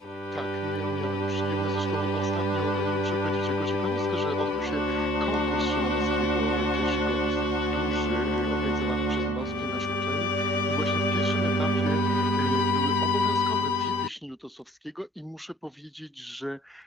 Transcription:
0.05 G2 D4 G4 B4
4.64 D2 D4 F#4 C5
9.44 G2 B3 G4 D5
11.86 B5

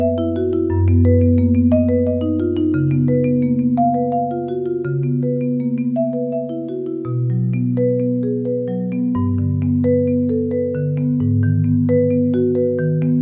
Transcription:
Already playing: F#2 B4
0.01 E5
0.18 E4
0.36 F#4
0.53 E4
0.70 F#2
0.88 B3
1.05 B4
1.21 B3
1.38 A#3
1.55 B3
1.72 D#5
1.89 B4
2.07 D#5
2.21 D#4
2.40 F4
2.57 D#4
2.74 C#3
2.91 B3
3.08 B4
3.24 B3
3.42 A#3
3.59 B3
3.77 F5
3.94 B4
4.12 F5
4.31 F4
4.48 F#4
4.66 F4
4.85 C#3
5.03 B3
5.23 B4
5.41 B3
5.60 A#3
5.78 B3
5.96 E5
6.13 B4
6.32 E5
6.49 E4
6.69 F#4
6.86 E4
7.05 B2
7.30 F#3
7.54 B3
7.77 B4
8.00 B3
8.23 G#4
8.45 B4
8.68 F#3
8.92 B3
9.15 G2
9.38 D3
9.62 B3
9.84 B4
10.08 B3
10.29 A4
10.51 B4
10.75 D3
10.97 B3
11.20 G#2
11.43 D#3
11.64 B3
11.89 B4
12.11 B3
12.34 F#4
12.55 B4
12.79 D#3
13.02 B3

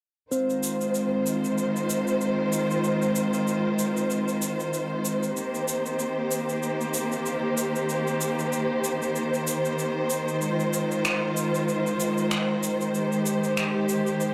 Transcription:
0.31 D#3 G#3 C4 F4 C5, shaker
0.50 shaker
0.63 shaker
0.81 shaker
0.95 shaker
1.26 shaker
1.44 shaker
1.58 shaker
1.76 shaker
1.90 shaker
2.07 shaker
2.21 shaker
2.53 shaker
2.71 shaker
2.84 shaker
3.02 shaker
3.15 shaker
3.34 shaker
3.48 shaker
3.79 shaker
3.97 shaker
4.10 shaker
4.28 shaker
4.42 shaker
4.60 shaker
4.73 shaker
5.05 shaker
5.23 shaker
5.37 D#3 A#3 G4 C5, shaker
5.55 shaker
5.68 shaker
5.86 shaker
5.99 shaker
6.31 shaker
6.49 shaker
6.63 shaker
6.81 shaker
6.94 shaker
7.12 shaker
7.26 shaker
7.57 shaker
7.76 shaker
7.89 shaker
8.07 shaker
8.21 shaker
8.39 shaker
8.52 shaker
8.84 shaker
9.02 shaker
9.16 shaker
9.34 shaker
9.47 shaker
9.65 shaker
9.79 shaker
10.10 shaker
10.28 shaker
10.41 G#3 F4, shaker
10.60 shaker
10.73 shaker
10.91 shaker
11.05 finger snap, shaker
11.37 shaker
11.55 shaker
11.68 shaker
11.87 shaker
12.00 shaker
12.18 shaker
12.31 finger snap, shaker
12.63 shaker
12.81 shaker
12.94 G4, shaker
13.12 shaker
13.26 shaker
13.44 shaker
13.57 finger snap, shaker
13.89 shaker
14.07 shaker
14.21 shaker

